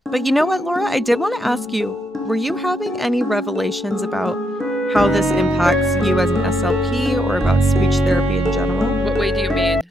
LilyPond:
<<
  \new Staff \with { instrumentName = "Clarinet" } { \time 7/8 \key fis \dorian \tempo 4 = 86 r2. r8 | r2 gis'4 b'8~ | b'8 r8 cis''8 gis'8 a'4 r8 | r2 cis''4 e''8 | }
  \new Staff \with { instrumentName = "Cello" } { \time 7/8 \key fis \dorian r2. r8 | r2. r8 | dis'4 cis'2~ cis'8~ | cis'2.~ cis'8 | }
  \new Staff \with { instrumentName = "Kalimba" } { \time 7/8 \key fis \dorian cis'8 fis'8 cis'8 a'8 a8 a'8 cis'8 | cis'8 fis'8 cis'8 a'8 a8 a8 cis'8 | cis'8 fis'8 cis'8 a8 a8 a'8 cis'8 | cis'8 fis'8 cis'8 a'8 a8 a'8 cis'8 | }
  \new Staff \with { instrumentName = "Upright bass" } { \clef bass \time 7/8 \key fis \dorian r2. r8 | r2. r8 | fis,,2.~ fis,,8 | fis,,2.~ fis,,8 | }
>>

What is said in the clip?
But you know what, Laura? I did want to ask you were you having any revelations about how this impacts you as an SLP or about speech therapy in general? What way do you mean?